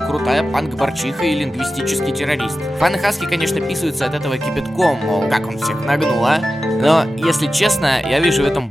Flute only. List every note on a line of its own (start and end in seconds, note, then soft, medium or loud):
0.18 0.26 B5 medium
0.39 0.46 E5 medium
0.79 0.86 D6 medium
1.19 1.27 A5 medium
1.59 1.67 F6 medium
2.00 2.07 F5 medium
2.40 2.48 D6 medium
2.80 2.88 A5 medium
3.20 3.28 F6 medium
3.61 3.68 F5 medium
4.01 4.09 D6 medium
4.41 4.49 C6 medium
4.82 4.89 A6 medium
5.22 5.29 E5 medium
5.62 5.70 E6 medium
6.02 6.10 C6 loud
6.43 6.50 A6 loud
6.83 6.90 E5 medium
7.23 7.30 E6 medium
7.63 7.71 C6 loud
8.44 8.51 E5 medium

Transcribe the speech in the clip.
крутая панк-борчиха и лингвистический террорист. Фаны Хаски, конечно, писаются от этого кипятком, мол, как он всех нагнул, а? Но, если честно, я вижу в этом